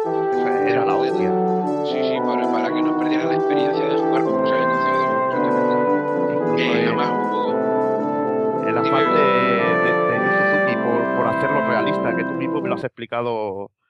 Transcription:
<<
  \new Staff \with { instrumentName = "Trumpet" } { \time 4/4 \key a \minor \tempo 4 = 113 r1 | r1 | r1 | r1 |
\key c \major e''2 d''4 d''4 | c''2.~ c''8 r8 | }
  \new Staff \with { instrumentName = "Flugelhorn" } { \time 4/4 \key a \minor g'2 a'4 a'4 | b'8 e'8 fis'8 r8 g'4 a'8 g'8 | c''2 b'2 | gis'4 b'4 a'4 a'4 |
\key c \major a'4 b'4 a'4 g'4 | e'2.~ e'8 r8 | }
  \new Staff \with { instrumentName = "Euphonium" } { \clef bass \time 4/4 \key a \minor e8 b,8 d8 e8 fis4 d8 c8 | b,4 dis8 dis8 e8 d8 e4 | c2 d4 d4 | e8 a,8 b,8 r8 c4 d8 c8 |
\key c \major e4 g4 f4 g4 | a8 g8 e8 a8 g8 f8 e8 g8 | }
  \new Staff \with { instrumentName = "Bass trombone" } { \clef bass \time 4/4 \key a \minor r1 | r1 | a,8 e,8 g,8 a,8 b,4 g,8 f,8 | e,4 gis,8 gis,8 a,8 g,8 a,4 |
\key c \major c8 g,8 b,8 c8 d4 b,8 a,8 | c2.~ c8 r8 | }
>>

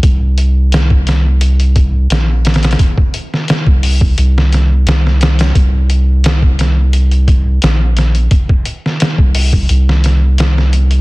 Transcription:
<<
  \new Staff \with { instrumentName = "Sub bass" } { \clef bass \time 4/4 \key bes \mixolydian \tempo 4 = 87 c,2. bes,,4 | r4 r16 c,8. c,4 c,4 | c,2. bes,,4 | r4 r16 c,8. c,4 c,4 | }
  \new DrumStaff \with { instrumentName = "Drums" } \drummode { \time 4/4 <hh bd>8 hh8 <hh sn>16 bd16 <hh sn>8 hh16 hh16 <hh bd>8 <hh sn>8 <hh sn>32 <hh sn>32 <hh sn>32 <hh sn>32 | <hh bd>16 bd16 hh16 sn16 <hh sn>16 bd16 hho16 bd16 hh16 sn16 <hh sn>8 <hh sn>16 sn16 <hh sn>16 <hh sn>16 | <hh bd>8 hh8 <hh sn>16 bd16 <hh sn>8 hh16 hh16 <hh bd>8 <hh sn>8 <hh sn>16 hh16 | <hh bd>16 bd16 hh16 sn16 <hh sn>16 bd16 hho16 bd16 hh16 sn16 <hh sn>8 <hh sn>16 sn16 hh16 hh16 | }
>>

